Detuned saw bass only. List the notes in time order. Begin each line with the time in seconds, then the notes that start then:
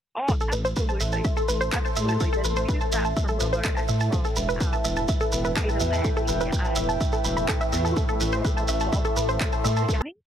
0.52 A1
1.00 A1
1.49 A1
1.97 A2
2.44 A1
2.93 A1
3.41 A1
3.89 A2
4.37 E1
4.85 E1
5.32 E1
5.81 E2
6.29 E1
6.76 E1
7.25 E1
7.73 E2
8.21 A1
8.69 A1
9.16 A1
9.65 A2